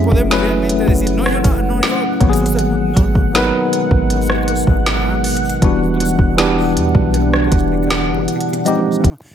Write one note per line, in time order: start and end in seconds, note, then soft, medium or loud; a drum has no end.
0.00 0.11 F#2 medium
0.00 2.18 E3 medium
0.00 0.30 F#3 medium
0.00 0.31 A3 medium
0.00 2.18 A3 medium
0.00 0.32 C#4 medium
0.00 2.18 C#4 medium
0.00 0.32 E4 medium
0.00 2.23 G#4 medium
0.00 2.54 E5 medium
0.00 8.62 F#5 medium
0.12 0.85 F#1 loud
0.12 kick medium
0.30 1.32 F#3 medium
0.30 1.32 A3 medium
0.30 1.33 C#4 medium
0.30 1.33 E4 medium
0.30 1.33 B4 loud
0.30 snare loud
0.30 closed hi-hat medium
0.69 closed hi-hat medium
0.88 1.42 F#1 loud
0.88 kick loud
1.07 closed hi-hat medium
1.26 cross-stick medium
1.44 1.81 F#1 loud
1.44 kick medium
1.44 closed hi-hat medium
1.83 snare loud
1.83 closed hi-hat medium
2.20 2.93 G#1 loud
2.20 8.62 B2 medium
2.20 5.59 D#3 medium
2.20 3.13 D#3 medium
2.20 3.11 F#3 medium
2.20 5.59 G#3 medium
2.20 3.12 A#3 medium
2.20 3.12 B3 medium
2.20 2.28 F#4 medium
2.20 kick loud
2.20 closed hi-hat medium
2.29 3.16 G#4 loud
2.29 closed hi-hat medium
2.46 closed hi-hat medium
2.59 closed hi-hat medium
2.96 3.51 G#1 loud
2.96 kick loud
2.96 closed hi-hat medium
3.15 kick medium
3.34 4.36 F#3 medium
3.34 4.36 B3 medium
3.34 4.37 D#4 medium
3.34 4.36 A#4 medium
3.34 4.37 B4 loud
3.34 snare loud
3.34 closed hi-hat medium
3.73 closed hi-hat medium
3.91 4.64 G#1 loud
3.91 kick loud
4.10 closed hi-hat medium
4.30 cross-stick medium
4.48 closed hi-hat medium
4.67 5.58 G#1 loud
4.67 kick medium
4.86 snare loud
4.86 closed hi-hat medium
5.24 closed hi-hat medium
5.24 open hi-hat medium
5.37 closed hi-hat medium
5.49 closed hi-hat medium
5.62 6.17 E1 loud
5.62 6.13 E3 medium
5.62 8.63 E3 medium
5.62 8.63 G3 medium
5.62 6.13 G3 medium
5.62 6.13 B3 medium
5.62 8.63 D4 medium
5.62 6.14 D4 medium
5.62 6.14 F#4 medium
5.62 kick loud
5.62 closed hi-hat medium
6.00 closed hi-hat medium
6.19 6.77 E1 loud
6.19 kick medium
6.37 7.39 E3 medium
6.37 7.40 G3 medium
6.37 7.40 B3 medium
6.37 7.40 D4 medium
6.37 7.40 G4 loud
6.37 snare loud
6.37 closed hi-hat medium
6.76 6.94 E2 loud
6.76 closed hi-hat medium
6.95 7.50 B1 loud
6.95 kick loud
7.14 closed hi-hat medium
7.33 cross-stick medium
7.52 8.10 E1 loud
7.52 kick medium
7.52 closed hi-hat medium
7.90 snare loud
7.90 closed hi-hat medium
8.09 8.27 F#1 loud
8.28 closed hi-hat medium
8.40 closed hi-hat medium
8.53 closed hi-hat medium
8.65 9.10 F3 medium
8.65 9.10 G#3 medium
8.65 9.10 C4 medium
8.65 9.10 D#4 medium
8.65 9.10 G4 loud
8.65 9.10 G4 medium
8.65 9.10 D#5 medium
8.65 closed hi-hat medium
9.04 9.10 F1 loud
9.04 kick loud
9.04 closed hi-hat medium